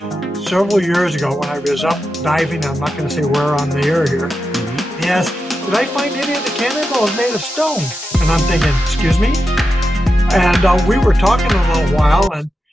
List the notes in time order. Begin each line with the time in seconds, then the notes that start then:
Already playing: G#2 D#3 G#3 C4 D#4 G#4 A#4 D#5
0.11 D#3 F4, shaker
0.22 C4
0.35 G#3, shaker
0.46 F2 F3 C4 F4 G#4 C5, kick, snare, riser, shaker
0.59 G#3, shaker
0.70 C4, open hi-hat
0.83 F3 C4 F4, shaker
0.94 C4 C5, kick, snare, shaker
1.07 G#3, shaker
1.18 F3 C4 F4, open hi-hat
1.31 G#3 C5, shaker
1.42 C4, kick, snare, shaker
1.55 F4, shaker
1.66 C4, open hi-hat
1.79 G#3 D#5, shaker
1.90 F3, kick, snare, shaker
2.03 G#3 C5, shaker
2.14 C4, open hi-hat
2.27 F4, shaker
2.38 F3 C4 F4 G#4, kick, snare, shaker
2.51 G#3, shaker
2.62 F3, open hi-hat
2.75 F3 G#3 C4 F4, shaker
2.86 C4 G#4, kick, snare, shaker
2.99 F4, shaker
3.10 F3 C4 F4, open hi-hat
3.23 G#3 G#4, shaker
3.34 F3, kick, snare, shaker
3.47 F4, shaker
3.58 C4, open hi-hat
3.71 F4 C5, shaker
3.82 C4, kick, snare, shaker
3.95 G#3 A#4, shaker
4.06 F3, open hi-hat
4.19 G#3, shaker
4.30 F3 C4 F4 A#4, kick, snare, shaker
4.43 G#3, shaker
4.54 C4, snare, open hi-hat
4.67 F3 C4 F4, shaker
4.78 C4 A#4, kick, snare, shaker
4.91 G#3, shaker
5.02 F3 C4 F4, snare, open hi-hat
5.15 G#3 A#4, shaker
5.26 C4, kick, snare, shaker
5.39 F4, shaker
5.50 C4, snare, open hi-hat
5.63 G#3 C#5, shaker
5.74 F3, kick, snare, shaker
5.87 G#3 C5, shaker
5.98 C4, snare, open hi-hat
6.11 F4, shaker
6.22 F3 C4 F4 G#4, kick, snare, shaker
6.35 G#3, snare, shaker
6.46 F3, snare, open hi-hat
6.59 F3 G#3 C4 F4, snare, shaker
6.70 C4 G#4, kick, snare, shaker
6.83 F4, snare, shaker
6.94 F3 C4 F4, snare, open hi-hat
7.07 G#3 C5, snare, shaker
7.18 F3
7.31 F4
7.42 C4
7.55 F4
7.66 C4
7.79 G#3
7.90 F3
8.03 G#3
8.14 F1 F3 G#3 C4 F4 C5 C6, kick, crash, downlifter, shaker
8.27 G#3 G#4, shaker
8.38 C4 C5, open hi-hat
8.51 F3 C4 F4 F5, shaker
8.62 G#4 C5 G#5 C6, kick, clap, shaker
8.75 F4 F5, shaker
8.86 F3 C4 F4 C5, open hi-hat
8.99 G#3 G#4 C5 C6, shaker
9.10 F3 F4, kick, shaker
9.23 G#3 G#4, shaker
9.34 C4 C5, open hi-hat
9.47 F4 D#5 F5 D#6, shaker
9.58 G#4 G#5, kick, clap, shaker
9.71 F4 C5 F5 C6, shaker
9.82 C4 C5, open hi-hat
9.95 G#3 G#4, shaker
10.06 F3 C4 F4 G#4 G#5, kick, shaker
10.19 G#3 G#4, shaker
10.30 C4 C5, open hi-hat
10.43 F3 C4 F4 F5, shaker
10.54 G#4 G#5, kick, clap, shaker
10.67 F4 F5, shaker
10.78 F3 C4 F4 C5, open hi-hat
10.91 G#3 G#4 G#5, shaker
11.02 F3 F4, kick, shaker
11.15 G#3 G#4, shaker
11.26 C4 C5, open hi-hat
11.39 F4 C5 F5 C6, shaker
11.50 G#4 G#5, kick, clap, shaker
11.63 F4 A#4 F5 A#5, shaker
11.74 C4 C5, open hi-hat
11.87 G#3 G#4, shaker
11.98 F3 C4 F4 A#4 A#5, kick, shaker
12.11 G#3 G#4, shaker
12.22 C4 C5, open hi-hat